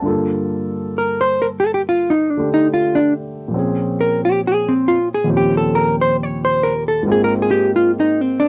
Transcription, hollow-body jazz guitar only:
0.98 1.23 A#4 medium
1.21 1.49 C5 medium
1.42 1.46 A#4 medium
1.60 1.74 A4 medium
1.74 1.81 G4 medium
1.89 2.12 F4 medium
2.10 2.31 D#4 medium
2.31 2.48 D4 medium
2.54 2.67 D#4 medium
2.74 2.98 F4 medium
2.95 3.13 D4 medium
4.01 4.20 A#4 medium
4.25 4.40 G4 medium
4.47 4.73 G#4 medium
4.68 4.98 C4 soft
4.88 5.08 F4 medium
5.14 5.29 G#4 medium
5.37 5.57 G4 medium
5.57 5.86 A4 medium
5.75 5.95 A#4 medium
6.01 6.16 C5 medium
6.23 6.44 C#5 medium
6.45 6.73 C5 medium
6.63 6.83 A#4 medium
6.88 7.03 A4 medium
7.12 7.24 G#4 medium
7.24 7.33 A#4 medium
7.42 7.66 G#4 medium
7.51 7.71 G4 medium
7.76 7.91 F4 medium
8.00 8.21 D#4 medium
8.21 8.48 C4 medium
8.40 8.48 D4 medium

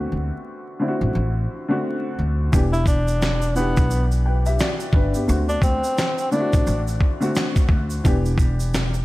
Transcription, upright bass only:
0.12 0.29 D2 medium
1.01 1.13 A1 medium
1.15 1.45 A1 medium
2.19 2.48 D2 medium
2.53 3.73 E1 loud
3.77 4.56 B1 medium
4.93 5.11 G1 medium
5.29 5.59 D2 loud
5.62 5.80 D2 medium
6.54 6.65 A1 medium
6.67 6.97 A1 loud
7.69 7.99 D2 medium
8.05 9.05 E1 loud

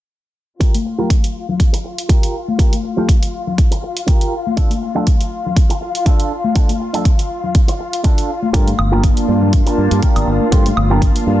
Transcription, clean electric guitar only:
0.60 0.74 F4 loud
0.60 0.74 G4 medium
0.60 0.75 A#4 loud
0.85 muted clean electric guitar stroke soft
0.98 1.10 F4 medium
0.98 1.10 G4 medium
0.98 1.10 A#4 medium
1.23 muted clean electric guitar stroke soft
1.73 muted clean electric guitar stroke medium
1.84 muted clean electric guitar stroke soft
2.09 2.34 F4 medium
2.09 2.34 G4 medium
2.09 2.35 A#4 medium
2.58 2.72 F4 loud
2.58 2.73 G4 loud
2.58 2.73 A#4 loud
2.83 muted clean electric guitar stroke soft
2.97 3.08 F4 medium
2.97 3.09 G4 medium
2.97 3.09 A4 medium
3.22 muted clean electric guitar stroke soft
3.71 muted clean electric guitar stroke loud
3.82 muted clean electric guitar stroke soft
4.07 4.32 F4 medium
4.07 4.33 G4 medium
4.07 4.33 A#4 medium
4.57 4.71 D4 loud
4.57 4.71 F4 loud
4.57 4.71 A4 loud
4.81 muted clean electric guitar stroke soft
4.95 5.07 D4 medium
4.95 5.07 F4 medium
4.95 5.07 A4 medium
5.20 muted clean electric guitar stroke soft
5.69 muted clean electric guitar stroke loud
5.81 muted clean electric guitar stroke soft
6.05 6.31 D4 medium
6.05 6.31 F4 medium
6.05 6.31 A4 medium
6.55 6.69 D4 loud
6.55 6.69 F4 medium
6.55 6.70 A4 loud
6.80 muted clean electric guitar stroke soft
6.93 7.05 D4 medium
6.93 7.05 F4 medium
6.93 7.06 A4 medium
7.18 muted clean electric guitar stroke soft
7.68 muted clean electric guitar stroke loud
7.79 muted clean electric guitar stroke soft
8.04 8.29 D4 medium
8.04 8.29 F4 medium
8.04 8.30 A4 medium
8.53 8.67 F4 loud
8.53 8.68 G4 loud
8.53 8.68 A#4 loud
8.78 muted clean electric guitar stroke soft
8.92 9.03 F4 medium
8.92 9.04 G4 medium
8.92 9.04 A#4 medium
9.17 muted clean electric guitar stroke soft
9.66 muted clean electric guitar stroke loud
9.77 muted clean electric guitar stroke soft
10.02 10.27 F4 medium
10.02 10.28 G4 medium
10.02 10.28 A#4 medium
10.52 10.66 F4 loud
10.52 10.66 G4 loud
10.52 10.66 C5 loud
10.76 muted clean electric guitar stroke soft
10.90 11.02 F4 medium
10.90 11.02 G4 medium
10.90 11.02 A#4 medium
11.15 muted clean electric guitar stroke soft

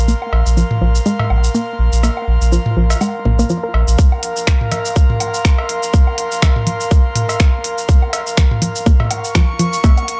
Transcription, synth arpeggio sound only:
0.08 0.14 A#3 medium
0.57 0.59 F3 medium
0.81 0.84 F3 medium
1.06 1.12 G#3 medium
1.55 1.57 A#3 medium
2.03 2.09 A#3 medium
2.52 2.55 F3 medium
2.77 2.79 F3 medium
3.01 3.07 G#3 medium
3.25 3.28 A#3 medium
3.39 3.42 A#3 loud
3.50 3.56 F3 medium
3.63 3.65 A#4 medium
3.98 4.05 A#3 medium
4.47 4.50 F3 medium
4.72 4.74 F3 medium
4.96 5.02 G#3 medium
5.45 5.47 A#3 medium
5.94 6.00 A#3 medium
6.42 6.45 F3 medium
6.67 6.69 F3 medium
6.91 6.97 G#3 medium
7.40 7.42 A#3 medium
7.89 7.95 A#3 medium
8.37 8.40 F3 medium
8.62 8.64 F3 medium
8.86 8.92 A#3 medium
9.35 9.37 F3 medium
9.59 9.62 F3 medium
9.84 9.90 A#3 medium

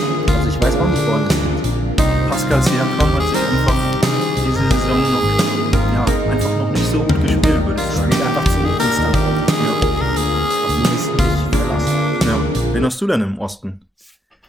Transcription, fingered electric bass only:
0.28 0.53 D2 medium
0.80 0.92 D2 loud
0.96 1.21 D3 loud
1.30 1.56 D2 loud
1.64 1.90 A#1 loud
1.98 2.24 C2 loud
2.51 2.62 C2 medium
3.00 3.26 D#2 medium
3.53 3.65 C2 medium
3.68 3.94 C3 medium
4.03 4.17 C3 loud
4.37 4.51 C2 medium
4.55 4.67 G1 medium
4.71 4.96 G#1 loud
5.24 5.35 G#1 medium
5.73 5.99 G#1 loud
6.26 6.43 G#1 medium
6.41 6.67 G#2 medium
6.75 7.01 A#1 loud
7.09 7.35 D2 medium
7.44 7.69 D#2 loud
7.96 8.08 D#2 medium
8.46 8.71 F2 medium
8.99 9.10 D#2 loud
9.14 9.39 D#3 loud
9.48 9.62 D#3 medium
9.82 9.96 D2 loud
10.01 10.13 C2 medium
10.16 10.42 D2 loud
10.69 10.81 D2 medium
11.19 11.44 D2 medium
11.72 11.83 D2 loud
11.87 12.12 D3 loud
12.21 12.47 D2 loud
12.55 12.81 A#1 loud

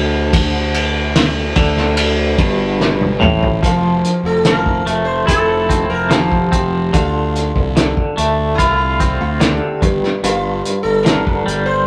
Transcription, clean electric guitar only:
0.00 1.55 D3 medium
1.56 2.38 D3 loud
2.38 3.20 G2 medium
3.20 3.61 A2 loud
3.63 4.45 F3 medium
4.46 6.09 F3 medium
4.86 6.93 A3 medium
5.27 6.92 E4 medium
5.69 6.51 C4 medium
6.10 6.93 F3 medium
6.52 6.93 C4 medium
6.93 7.75 D3 medium
7.76 9.39 D3 medium
8.17 9.82 A3 medium
8.58 9.82 F4 medium
9.00 9.82 C4 medium
9.40 9.82 D3 medium
9.82 10.22 G2 medium
10.24 11.86 G2 medium
11.05 11.86 D3 medium
11.46 11.86 G3 medium

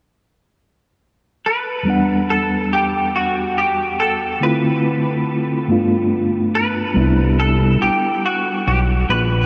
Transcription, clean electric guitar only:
1.46 2.30 B4 medium
2.30 2.73 A4 medium
2.73 3.15 G4 medium
3.16 3.58 F#4 medium
3.58 3.99 G4 medium
4.00 4.43 A4 medium
4.43 6.54 B4 medium
6.55 7.39 B4 medium
7.40 7.79 A4 medium
7.82 8.25 G4 medium
8.26 8.64 F#4 medium
8.68 8.79 G4 medium
9.10 9.45 B4 medium

